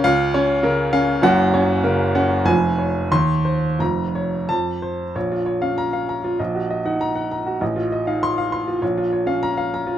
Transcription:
<<
  \new Staff \with { instrumentName = "Grand piano" } { \time 2/4 \key bes \minor \tempo 4 = 98 << { f''4 r4 | ges''4 r4 | aes''4 c'''4 | bes''4 a''4 |
r4 bes''8 r8 | r4 bes''8 r8 | r4 c'''8 r8 | r4 bes''8 r8 | } \\ { r8 des''8 bes'8 f''8 | r8 des''8 bes'8 ges''8 | r8 des''8 r8 c''8 | r8 des''8 r8 c''8 |
des''16 f'16 des''16 f''8 f''16 bes''16 f'16 | ees''16 ges'16 ees''16 ges''8 ges''16 bes''16 ges'16 | ees''16 f'16 ees''16 f''8 f''16 c'''16 f'16 | des''16 f'16 des''16 f''8 f''16 bes''16 f'16 | } >> }
  \new Staff \with { instrumentName = "Grand piano" } { \clef bass \time 2/4 \key bes \minor des,8 des'8 des8 des'8 | <ges,, ges,>8 des'8 des8 des'8 | <f,, f,>4 ees,4 | <f,, f,>4 f,4 |
bes,,8. des'8 r8. | bes,,8. ees'8 r8. | a,,8. ees'8 r8. | bes,,8. des'8 r8. | }
>>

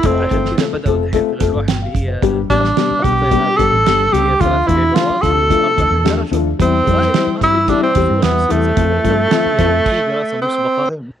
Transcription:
<<
  \new Staff \with { instrumentName = "Tenor saxophone" } { \time 4/4 \key f \lydian \tempo 4 = 110 c'4 r2. | r8 d'4 g'4 a'4 g'8 | f'8 e'8 f'8 a'2 r8 | c'4. e'8 d'16 c'8. b8 a8~ |
a2. c'4 | }
  \new Staff \with { instrumentName = "Upright piano" } { \time 4/4 \key f \lydian << { r2. g''16 f''8 c''16~ | c''16 r2. r8. | r1 | r1 |
r1 | } \\ { <a c' f' a'>8 <a c' f' a'>8 <a c' f' a'>8 <a c' f' a'>8 <a c' f' a'>8 <a c' f' a'>8 r4 | <g b d' g'>8 <g b d' g'>8 <g b d' g'>8 <g b d' g'>8 <g b d' g'>8 <g b d' g'>8 <g b d' g'>8 <g b d' g'>8 | <f a d' f'>8 <f a d' f'>8 <f a d' f'>8 <f a d' f'>8 <f a d' f'>8 <f a d' f'>8 <f a d' g'>8 <f a d' f'>8 | <e g c' e'>8 <e g c' e'>8 <e g c' e'>8 <e g c' e'>8 <e g c' e'>8 <e g c' g'>8 <e g c' e'>8 <e g c' e'>8 |
<f a c' f'>8 <f a c' f'>8 <f a c' f'>8 <f a c' f'>8 r2 | } >> }
  \new Staff \with { instrumentName = "Fingered electric bass" } { \clef bass \time 4/4 \key f \lydian f,,8 g,,8 r8 f,,8. r16 f,,16 g,,8. fis,,8 | g,,8 a,,8 r8 b,,8. r16 g,,16 a,,16 g,,8 cis,8 | d,8 e,8 r8 d,8. r16 d,16 e,8. ees,8 | e,8 f,8 r8 g,8. r16 e,16 g,16 e,8 e,8 |
f,8 g,8 r8 f,8 r2 | }
  \new DrumStaff \with { instrumentName = "Drums" } \drummode { \time 4/4 <hh bd>8 <hh bd>16 sn16 <hh sn>8 <hh bd>8 <hh bd>8 <hh bd sn>8 <hh sn>8 <hh bd>8 | <hh bd>8 <hh bd>16 sn16 <hh sn>8 <hh bd>8 <hh bd>8 <hh bd>8 <hh sn>8 hh8 | <hh bd>8 <hh bd>8 <hh sn>8 <hh bd sn>8 <hh bd>8 <hh bd>8 <hh sn>8 hh8 | <hh bd>8 <hh bd>16 sn16 <hh sn>8 <hh bd sn>8 <hh bd>8 <hh bd>8 <hh sn>8 hh8 |
<hh bd>8 <hh bd>8 <hh sn>8 <hh bd sn>8 <cymc bd>4 r4 | }
>>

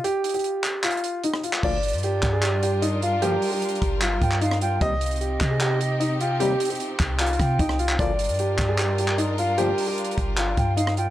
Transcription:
<<
  \new Staff \with { instrumentName = "Flute" } { \time 4/4 \key g \minor \tempo 4 = 151 r1 | r8 d''2. f''8 | r2 r8 g''8 f''8 g''8 | r8 ees''2. g''8 |
r2 r8 g''4. | r8 d''2. f''8 | r2 r8 g''8 f''8 g''8 | }
  \new Staff \with { instrumentName = "Grand piano" } { \time 4/4 \key g \minor g'8. g'4~ g'16 f'4 ees'8 f'8 | d''4 g'8. aes'16 g'8 g'8 ees'8 f'8 | g'8. g'4~ g'16 f'4 ees'8 f'8 | ees''4 g'8. aes'16 g'8 g'8 ees'8 f'8 |
g'8. g'4~ g'16 f'4 ees'8 f'8 | d''4 g'8. aes'16 g'8 g'8 ees'8 f'8 | g'8. g'4~ g'16 f'4 ees'8 f'8 | }
  \new Staff \with { instrumentName = "String section" } { \time 4/4 \key g \minor r1 | <g d' f' bes'>1~ | <g d' f' bes'>1 | <c c' ees' g'>1~ |
<c c' ees' g'>1 | <g d' f' bes'>1~ | <g d' f' bes'>1 | }
  \new Staff \with { instrumentName = "Brass ensemble" } { \clef bass \time 4/4 \key g \minor r1 | <d, bes, f>8 r2. r8 | <d, bes, f>8 r2. r8 | <ees, c g>8 r2. r8 |
<ees, c g>8 r2. r8 | <d, bes, f>8 r2. r8 | <d, bes, f>8 r2. r8 | }
  \new Staff \with { instrumentName = "808-style bass" } { \clef bass \time 4/4 \key g \minor r1 | g,,8. g,8. g,2~ g,8~ | g,8 r4 g,,4 g,4. | c,4. c2~ c8~ |
c8 r4 c,4 c8 c,4 | g,,8. g,8. g,2~ g,8~ | g,8 r4 g,,4 g,4. | }
  \new DrumStaff \with { instrumentName = "Drums" } \drummode { \time 4/4 hh8 hh32 hh32 hh32 hh32 hh8 <hc hh>8 \tuplet 3/2 { <hc hh>16 hh16 hh16 hh16 r16 r16 } hh16 ss16 hh16 hc16 | <cymc bd>8 hh32 hh32 hh32 hh32 hh8 <hc hh bd>8 <hc hh>8 hh8 hh8 hh8 | hh8 hho8 \tuplet 3/2 { hh16 hh16 hh16 <hh bd>16 r16 r16 } <hc hh>8 <hh bd>16 hc16 hh16 ss16 hh8 | <hh bd>8 hh32 hh32 hh32 hh32 hh8 <hc hh bd>8 <hc hh>8 hh8 hh8 hh8 |
hh8 hh32 hh32 hh32 hh32 hh8 <hc hh bd>8 \tuplet 3/2 { <hc hh>16 hh16 hh16 <hh bd ss>16 r16 r16 } <hh bd>16 ss16 hh16 hc16 | <hh bd>8 hh32 hh32 hh32 hh32 hh8 <hc hh bd>8 <hc hh>8 hh16 hc16 hh8 hh8 | hh8 hho8 \tuplet 3/2 { hh16 hh16 hh16 <hh bd>16 r16 r16 } <hc hh>8 <hh bd>8 hh16 ss16 hh8 | }
>>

